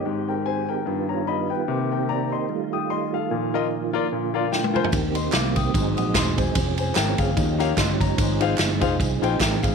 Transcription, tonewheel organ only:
0, 0, Header, 1, 2, 480
1, 0, Start_track
1, 0, Tempo, 406504
1, 61, Time_signature, 4, 2, 24, 8
1, 11510, End_track
2, 0, Start_track
2, 0, Title_t, "Tonewheel organ"
2, 0, Program_c, 0, 16
2, 0, Note_on_c, 0, 51, 70
2, 0, Note_on_c, 0, 67, 77
2, 63, Note_on_c, 0, 60, 65
2, 71, Note_on_c, 0, 56, 64
2, 994, Note_off_c, 0, 51, 0
2, 994, Note_off_c, 0, 67, 0
2, 1013, Note_off_c, 0, 60, 0
2, 1017, Note_off_c, 0, 56, 0
2, 1024, Note_on_c, 0, 65, 78
2, 1028, Note_on_c, 0, 55, 66
2, 1030, Note_on_c, 0, 51, 67
2, 1030, Note_on_c, 0, 59, 67
2, 1974, Note_off_c, 0, 65, 0
2, 1976, Note_off_c, 0, 55, 0
2, 1976, Note_off_c, 0, 59, 0
2, 1980, Note_on_c, 0, 58, 64
2, 1983, Note_on_c, 0, 67, 76
2, 1986, Note_on_c, 0, 60, 68
2, 2931, Note_off_c, 0, 58, 0
2, 2933, Note_off_c, 0, 67, 0
2, 2934, Note_off_c, 0, 60, 0
2, 2938, Note_on_c, 0, 57, 62
2, 2939, Note_on_c, 0, 55, 67
2, 2940, Note_on_c, 0, 65, 80
2, 3887, Note_off_c, 0, 65, 0
2, 3890, Note_off_c, 0, 57, 0
2, 3891, Note_off_c, 0, 55, 0
2, 3894, Note_on_c, 0, 58, 66
2, 3898, Note_on_c, 0, 53, 64
2, 3901, Note_on_c, 0, 65, 81
2, 4828, Note_off_c, 0, 51, 0
2, 4846, Note_off_c, 0, 65, 0
2, 4859, Note_on_c, 0, 50, 64
2, 4860, Note_on_c, 0, 65, 76
2, 5801, Note_off_c, 0, 53, 0
2, 5811, Note_off_c, 0, 50, 0
2, 5812, Note_off_c, 0, 65, 0
2, 5813, Note_on_c, 0, 67, 78
2, 5819, Note_on_c, 0, 60, 65
2, 5820, Note_on_c, 0, 51, 71
2, 6750, Note_off_c, 0, 58, 0
2, 6768, Note_off_c, 0, 67, 0
2, 6772, Note_off_c, 0, 51, 0
2, 6778, Note_on_c, 0, 54, 66
2, 6781, Note_on_c, 0, 63, 67
2, 6784, Note_on_c, 0, 68, 81
2, 7722, Note_off_c, 0, 60, 0
2, 7731, Note_off_c, 0, 54, 0
2, 7733, Note_off_c, 0, 63, 0
2, 7744, Note_on_c, 0, 61, 66
2, 7749, Note_on_c, 0, 60, 64
2, 7754, Note_on_c, 0, 53, 72
2, 8682, Note_off_c, 0, 61, 0
2, 8685, Note_off_c, 0, 68, 0
2, 8690, Note_off_c, 0, 53, 0
2, 8696, Note_on_c, 0, 61, 64
2, 8697, Note_off_c, 0, 60, 0
2, 8701, Note_on_c, 0, 63, 63
2, 8704, Note_on_c, 0, 53, 70
2, 8704, Note_on_c, 0, 67, 74
2, 9650, Note_off_c, 0, 61, 0
2, 9654, Note_off_c, 0, 67, 0
2, 9662, Note_on_c, 0, 60, 69
2, 9668, Note_on_c, 0, 68, 83
2, 11510, Note_off_c, 0, 53, 0
2, 11510, Note_off_c, 0, 60, 0
2, 11510, Note_off_c, 0, 63, 0
2, 11510, Note_off_c, 0, 68, 0
2, 11510, End_track
0, 0, End_of_file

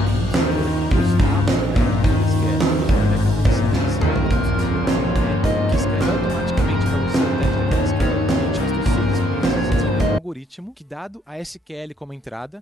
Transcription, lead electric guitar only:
0, 0, Header, 1, 2, 480
1, 0, Start_track
1, 0, Key_signature, -5, "minor"
1, 0, Tempo, 567644
1, 1730, Time_signature, 4, 2, 24, 8
1, 8611, End_track
2, 0, Start_track
2, 0, Title_t, "Lead electric guitar"
2, 0, Program_c, 0, 29
2, 3397, Note_on_c, 0, 70, 83
2, 4118, Note_on_c, 0, 73, 70
2, 4142, Note_off_c, 0, 70, 0
2, 4568, Note_off_c, 0, 73, 0
2, 4608, Note_on_c, 0, 75, 84
2, 4839, Note_off_c, 0, 75, 0
2, 4843, Note_on_c, 0, 73, 73
2, 5084, Note_off_c, 0, 73, 0
2, 5087, Note_on_c, 0, 72, 75
2, 5564, Note_on_c, 0, 70, 73
2, 5582, Note_off_c, 0, 72, 0
2, 6045, Note_on_c, 0, 72, 80
2, 6061, Note_off_c, 0, 70, 0
2, 6535, Note_off_c, 0, 72, 0
2, 6538, Note_on_c, 0, 73, 81
2, 7270, Note_on_c, 0, 70, 77
2, 7278, Note_off_c, 0, 73, 0
2, 7989, Note_on_c, 0, 73, 82
2, 8006, Note_off_c, 0, 70, 0
2, 8345, Note_off_c, 0, 73, 0
2, 8345, Note_on_c, 0, 72, 82
2, 8461, Note_off_c, 0, 72, 0
2, 8464, Note_on_c, 0, 75, 88
2, 8611, Note_off_c, 0, 75, 0
2, 8611, End_track
0, 0, End_of_file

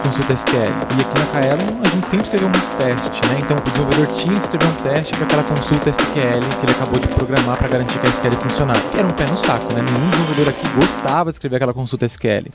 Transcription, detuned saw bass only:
0, 0, Header, 1, 2, 480
1, 0, Start_track
1, 0, Key_signature, 0, "minor"
1, 0, Tempo, 344828
1, 1141, Time_signature, 4, 2, 24, 8
1, 15505, End_track
2, 0, Start_track
2, 0, Title_t, "Detuned saw bass"
2, 0, Program_c, 0, 39
2, 2101, Note_on_c, 0, 33, 97
2, 2322, Note_off_c, 0, 33, 0
2, 2821, Note_on_c, 0, 28, 97
2, 3042, Note_off_c, 0, 28, 0
2, 3061, Note_on_c, 0, 33, 98
2, 3282, Note_off_c, 0, 33, 0
2, 6901, Note_on_c, 0, 33, 98
2, 7122, Note_off_c, 0, 33, 0
2, 9781, Note_on_c, 0, 33, 95
2, 10002, Note_off_c, 0, 33, 0
2, 10502, Note_on_c, 0, 28, 94
2, 10722, Note_off_c, 0, 28, 0
2, 10741, Note_on_c, 0, 33, 100
2, 10962, Note_off_c, 0, 33, 0
2, 14581, Note_on_c, 0, 33, 100
2, 14802, Note_off_c, 0, 33, 0
2, 15505, End_track
0, 0, End_of_file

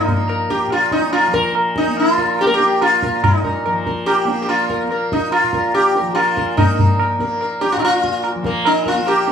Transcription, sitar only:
0, 0, Header, 1, 2, 480
1, 0, Start_track
1, 0, Tempo, 418410
1, 1782, Time_signature, 4, 2, 24, 8
1, 10687, End_track
2, 0, Start_track
2, 0, Title_t, "Sitar"
2, 0, Program_c, 0, 104
2, 0, Note_on_c, 0, 63, 82
2, 337, Note_on_c, 0, 70, 38
2, 559, Note_off_c, 0, 70, 0
2, 572, Note_off_c, 0, 63, 0
2, 577, Note_on_c, 0, 67, 81
2, 824, Note_off_c, 0, 67, 0
2, 830, Note_on_c, 0, 65, 78
2, 1054, Note_off_c, 0, 65, 0
2, 1058, Note_on_c, 0, 63, 83
2, 1288, Note_off_c, 0, 63, 0
2, 1293, Note_on_c, 0, 65, 94
2, 1533, Note_on_c, 0, 70, 78
2, 1544, Note_off_c, 0, 65, 0
2, 1761, Note_off_c, 0, 70, 0
2, 2037, Note_on_c, 0, 63, 77
2, 2278, Note_off_c, 0, 63, 0
2, 2290, Note_on_c, 0, 65, 84
2, 2510, Note_on_c, 0, 70, 33
2, 2732, Note_off_c, 0, 70, 0
2, 2764, Note_on_c, 0, 67, 97
2, 2773, Note_off_c, 0, 65, 0
2, 2827, Note_off_c, 0, 67, 0
2, 2831, Note_on_c, 0, 70, 82
2, 2904, Note_off_c, 0, 70, 0
2, 2913, Note_on_c, 0, 67, 98
2, 3230, Note_off_c, 0, 67, 0
2, 3235, Note_on_c, 0, 65, 90
2, 3480, Note_on_c, 0, 70, 37
2, 3680, Note_off_c, 0, 65, 0
2, 3699, Note_off_c, 0, 70, 0
2, 3713, Note_on_c, 0, 63, 72
2, 3951, Note_on_c, 0, 70, 37
2, 4174, Note_off_c, 0, 70, 0
2, 4194, Note_on_c, 0, 70, 37
2, 4387, Note_off_c, 0, 63, 0
2, 4416, Note_off_c, 0, 70, 0
2, 4437, Note_on_c, 0, 70, 31
2, 4658, Note_off_c, 0, 70, 0
2, 4661, Note_on_c, 0, 67, 91
2, 5059, Note_off_c, 0, 67, 0
2, 5073, Note_on_c, 0, 67, 61
2, 5144, Note_off_c, 0, 67, 0
2, 5149, Note_on_c, 0, 65, 85
2, 5393, Note_on_c, 0, 70, 34
2, 5597, Note_off_c, 0, 65, 0
2, 5616, Note_off_c, 0, 70, 0
2, 5640, Note_on_c, 0, 70, 39
2, 5859, Note_off_c, 0, 70, 0
2, 5881, Note_on_c, 0, 63, 73
2, 6098, Note_off_c, 0, 63, 0
2, 6103, Note_on_c, 0, 65, 82
2, 6355, Note_on_c, 0, 70, 35
2, 6576, Note_off_c, 0, 70, 0
2, 6587, Note_off_c, 0, 65, 0
2, 6591, Note_on_c, 0, 67, 98
2, 6843, Note_on_c, 0, 70, 37
2, 7047, Note_off_c, 0, 67, 0
2, 7051, Note_on_c, 0, 65, 89
2, 7060, Note_off_c, 0, 70, 0
2, 7301, Note_on_c, 0, 70, 38
2, 7527, Note_off_c, 0, 70, 0
2, 7535, Note_off_c, 0, 65, 0
2, 7539, Note_on_c, 0, 63, 77
2, 8215, Note_off_c, 0, 63, 0
2, 8264, Note_on_c, 0, 70, 38
2, 8487, Note_off_c, 0, 70, 0
2, 8512, Note_on_c, 0, 70, 36
2, 8728, Note_off_c, 0, 70, 0
2, 8732, Note_on_c, 0, 67, 90
2, 8848, Note_off_c, 0, 67, 0
2, 8860, Note_on_c, 0, 65, 91
2, 8932, Note_off_c, 0, 65, 0
2, 8937, Note_on_c, 0, 63, 76
2, 8996, Note_off_c, 0, 63, 0
2, 9000, Note_on_c, 0, 65, 102
2, 9530, Note_off_c, 0, 65, 0
2, 9699, Note_on_c, 0, 70, 39
2, 9711, Note_on_c, 0, 58, 75
2, 9914, Note_off_c, 0, 70, 0
2, 9928, Note_on_c, 0, 70, 39
2, 9939, Note_on_c, 0, 63, 83
2, 9949, Note_off_c, 0, 58, 0
2, 10152, Note_off_c, 0, 70, 0
2, 10168, Note_on_c, 0, 70, 37
2, 10181, Note_off_c, 0, 63, 0
2, 10186, Note_on_c, 0, 65, 83
2, 10391, Note_off_c, 0, 70, 0
2, 10405, Note_on_c, 0, 70, 35
2, 10416, Note_on_c, 0, 67, 88
2, 10424, Note_off_c, 0, 65, 0
2, 10629, Note_off_c, 0, 70, 0
2, 10649, Note_on_c, 0, 70, 33
2, 10687, Note_off_c, 0, 67, 0
2, 10687, Note_off_c, 0, 70, 0
2, 10687, End_track
0, 0, End_of_file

